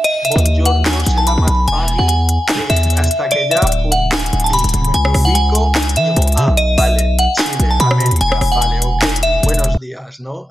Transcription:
<<
  \new Staff \with { instrumentName = "Synth bell" } { \time 4/4 \key cis \minor \tempo 4 = 147 dis''8 e''8 r8 fis''8 gis''8. a''16 b''4 | gis''8. fis''16 gis''4 gis''8 e''4. | d''8 e''8 r8 fis''8 gis''8. a''16 b''4 | gis''8. fis''16 gis''4 gis''8 e''4. |
dis''8 e''8 r8 fis''8 gis''8. a''16 b''4 | gis''8. fis''16 gis''4 gis''8 e''4. | }
  \new Staff \with { instrumentName = "808-style bass" } { \clef bass \time 4/4 \key cis \minor r8. dis,4.~ dis,16 b,,8. dis,16 b,,8 | e,,8. e,4 r8. e,4 r8 | r8. d,,4.~ d,,16 d,,8. d,,16 d,,8 | cis,8 cis,2 e8 cis,8 cis16 b,,16~ |
b,,8 b,,4~ b,,16 r8. b,,8 b,8. dis,16 | e,,8 e,,2~ e,,8 e,,8. d,,16 | }
  \new DrumStaff \with { instrumentName = "Drums" } \drummode { \time 4/4 \tuplet 3/2 { hh16 r16 r16 hh16 hh16 hh16 } hh8 hh8 \tuplet 3/2 { <hc hh sn>16 hh16 hh16 hh16 r16 r16 } hh8 hh8 | hh8 hh8 hh8 hh8 \tuplet 3/2 { <hc hh sn>16 r16 r16 hh16 hh16 hh16 hh16 hh16 hh16 hh16 r16 r16 } | hh8 hh32 hh32 hh32 hh32 hh8 hh8 \tuplet 3/2 { <hc hh sn>16 hh16 hh16 hh16 hh16 hh16 } hh32 hh32 hh32 hh32 hh16 hh16 | hh16 ss16 <hho ss>8 hh8 hh8 \tuplet 3/2 { <hc hh sn>16 hh16 hh16 hh16 r16 r16 } hh32 hh32 hh32 hh32 hh8 |
hh8 hho8 hh8 hh8 \tuplet 3/2 { <hc hh sn>16 hh16 hh16 hh16 r16 r16 } hh16 ss16 hh32 hh32 hh32 hh32 | hh16 ss16 <hho ss>8 hh8 hh8 \tuplet 3/2 { <hc hh sn>16 hh16 hh16 hh16 r16 r16 } hh32 hh32 hh32 hh32 hh8 | }
>>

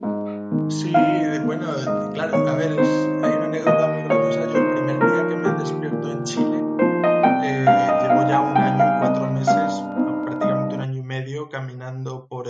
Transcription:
<<
  \new Staff \with { instrumentName = "Felt piano" } { \time 4/4 \key aes \major \tempo 4 = 67 r4 f''4 ees''8 des''8 c''8 ees''8 | ees''8 des''8 c''8 bes'8 g'4. c''16 ees''16 | g''8 f''16 ees''16 f''16 aes''16 g''16 f''16 ees''8 f''4 ees''8 | }
  \new Staff \with { instrumentName = "Felt piano" } { \clef bass \time 4/4 \key aes \major aes,8 ees8 <c' ees'>8 bes8 aes,8 ees8 <c' ees'>8 bes8 | ees,8 bes,8 <bes ees'>8 f8 ees,8 bes,8 <bes ees'>8 f8 | c,8 g,8 <c' ees'>8 g8 c,8 g,8 <c' ees'>8 g8 | }
>>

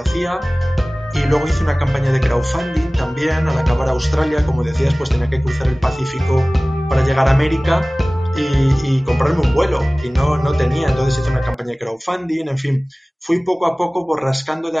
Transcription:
<<
  \new Staff \with { instrumentName = "Clean electric guitar" } { \time 4/4 \key f \dorian \tempo 4 = 83 r8 <a' c'' f''>16 <a' c'' f''>16 r8 <a' c'' f''>16 <a' c'' f''>16 r8 <a' c'' f''>16 <a' c'' f''>16 r8 <a' c'' f''>16 <a' c'' f''>16 | r8 <g' bes' ees''>16 <g' bes' ees''>16 r8 <g' bes' ees''>16 <g' bes' ees''>16 r8 <g' bes' ees''>16 <g' bes' ees''>16 r8 <g' bes' ees''>16 <g' bes' ees''>16 | r8 <a' c'' f''>16 <a' c'' f''>16 r8 <a' c'' f''>16 <a' c'' f''>16 r8 <a' c'' f''>16 <a' c'' f''>16 r8 <a' c'' f''>16 <a' c'' f''>16 | r8 <g' bes' ees''>16 <g' bes' ees''>16 r8 <g' bes' ees''>16 <g' bes' ees''>16 r8 <g' bes' ees''>16 <g' bes' ees''>16 r8 <g' bes' ees''>16 <g' bes' ees''>16 | }
  \new Staff \with { instrumentName = "Tonewheel organ" } { \time 4/4 \key f \dorian c''4 ees''8 f''8 d''8 c''4 c''8 | bes'4 bes'4 r2 | a'8 g'4. a'8 c''8 a'4 | g'8 aes'8 bes'8 f'8 g'4 c''4 | }
  \new Staff \with { instrumentName = "Fingered electric bass" } { \clef bass \time 4/4 \key f \dorian r8 f,,8 a,,8 g,,16 r16 f,,8 a,,16 r16 c,8 r8 | r8 ees,8 c,8 d,16 r16 ees,8 ees,16 r16 d,8. r16 | r8 f,8 ees,8 d,16 r16 c,8 ees,16 r16 f,8 r8 | r8 ees,8 c,8 d,16 r16 ees,8 ees,16 r16 bes,,8 bes,,8 | }
  \new DrumStaff \with { instrumentName = "Drums" } \drummode { \time 4/4 <hh bd>8 hh16 hh16 <hh bd ss>8 hh16 hh16 <hh bd>8 hh16 hh16 <hh bd ss>8 hh16 <hh bd>16 | <hh bd>8 hh16 hh16 <hh bd ss>8 hh16 hh16 <hh bd>8 hh16 hh16 <hh bd ss>8 hh16 <hh bd>16 | <hh bd>8 hh16 hh16 <hh bd ss>8 hh16 hh16 <hh bd>8 hh16 hh16 <hh bd ss>8 hh16 <hh bd>16 | <hh bd>8 hh16 hh16 <hh bd ss>8 hh16 hh16 <hh bd>8 hh16 hh16 <hh bd ss>8 hh16 hh16 | }
>>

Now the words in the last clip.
hacía. Y luego hice una campaña de crowdfunding también, al acabar Australia, como decías, pues tenía que cruzar el Pacífico para llegar a América y, comprarme un vuelo y no, no tenía. Entonces hice una campaña de crowdfunding, en fin, fui poco a poco por rascando de